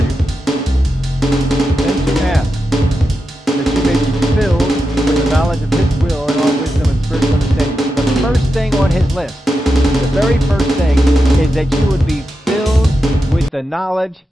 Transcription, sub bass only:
0.66 0.83 C2 medium
0.85 1.59 F1 loud
1.97 2.18 F1 loud
2.16 2.28 C2 medium
2.26 2.34 G#1 loud
2.35 3.08 D1 loud
3.66 3.83 A1 medium
3.85 4.58 D1 loud
4.79 5.33 A1 medium
5.35 6.08 D1 loud
6.66 6.83 A1 medium
6.85 7.58 D1 loud
7.97 8.17 D1 loud
8.16 8.27 A1 medium
8.26 8.34 F1 loud
8.35 9.08 F1 loud
9.66 9.83 C2 medium
9.85 10.58 F1 loud
10.79 11.33 C2 loud
11.34 12.08 F1 loud
12.66 12.83 C2 medium
12.85 13.48 F1 loud

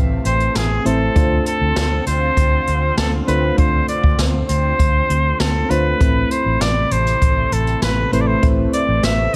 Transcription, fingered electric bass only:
0.00 0.16 A1 medium
0.25 0.47 A1 medium
0.55 0.77 A1 medium
0.86 1.07 A1 medium
1.16 1.38 D2 medium
1.61 1.72 D2 medium
1.76 1.98 D2 medium
2.07 2.28 D2 medium
2.37 2.59 D2 medium
2.67 2.89 D2 medium
2.97 3.19 D2 medium
3.28 3.50 D2 medium
3.58 3.80 D2 medium
4.04 4.14 D2 medium
4.19 4.41 D2 loud
4.49 4.71 D2 medium
4.79 5.01 D2 loud
5.10 5.31 D2 medium
5.40 5.62 D2 medium
5.70 5.92 D2 medium
6.01 6.22 A1 medium
6.46 6.57 A1 medium
6.61 6.83 A1 medium
6.91 7.13 A1 medium
7.22 7.43 A1 medium
7.52 7.74 A1 medium
7.82 8.04 A1 medium
8.12 8.34 A1 medium
8.43 8.65 A1 medium
8.88 8.99 A1 medium
9.03 9.25 A1 medium

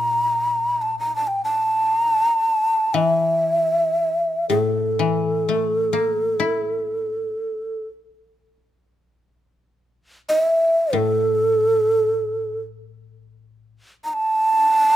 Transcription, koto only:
0.00 2.20 A#2 soft
2.94 4.98 E3 soft
4.50 7.28 A2 soft
4.99 6.85 E3 soft
5.49 7.30 A3 soft
5.93 7.73 A#3 soft
6.40 8.18 E4 soft
10.93 13.76 A2 soft

